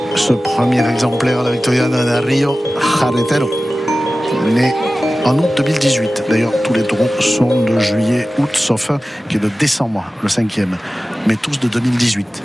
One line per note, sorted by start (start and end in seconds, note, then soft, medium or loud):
0.00 0.75 D#4 soft
0.00 0.21 B4 soft
0.00 0.42 G#5 medium
0.11 0.38 G#4 soft
0.28 0.55 B4 soft
0.45 0.72 G#4 soft
0.45 0.77 G5 medium
0.62 0.78 B4 soft
0.78 1.79 D#4 medium
0.78 2.44 F5 medium
0.95 1.22 G#4 soft
1.12 1.39 A#4 soft
1.29 1.56 G#4 soft
1.46 1.73 A#4 soft
1.63 1.90 G#4 soft
1.80 2.79 D#4 medium
1.97 2.24 A#4 soft
2.14 2.41 G#4 medium
2.31 2.58 A#4 soft
2.49 2.76 G#4 soft
2.65 2.82 A#4 soft
2.83 3.87 D#4 medium
2.83 3.85 C6 loud
3.00 3.28 G4 soft
3.17 3.45 A#4 soft
3.35 3.63 G4 soft
3.52 3.81 A#4 soft
3.70 3.99 G4 soft
3.88 4.99 D#4 soft
3.88 4.60 A#5 medium
4.06 4.36 A#4 soft
4.26 4.56 G4 soft
4.45 4.75 A#4 soft
4.63 4.95 G4 soft
4.63 5.01 G5 medium
4.83 5.03 A#4 soft
5.03 6.28 D#4 medium
5.03 7.21 D#5 medium
5.22 5.55 G#4 soft
5.43 5.77 C5 soft
5.64 5.98 G#4 soft
5.85 6.20 C5 soft
6.06 6.42 G#4 soft
6.29 7.25 D#4 soft
6.53 6.90 C5 soft
6.75 7.14 G#4 soft
7.00 7.40 C5 soft
7.25 10.65 D#4 soft
7.25 7.66 G#4 soft
7.50 10.90 A#4 soft
7.50 7.76 C5 soft
7.77 11.15 D#5 soft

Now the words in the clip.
ce premier exemplaire de la Victoriana de Rio Jarretero, né en août 2018. D'ailleurs, tous les taureaux sont de juillet, août, sauf un qui est de décembre, le cinquième, mais tous de 2018.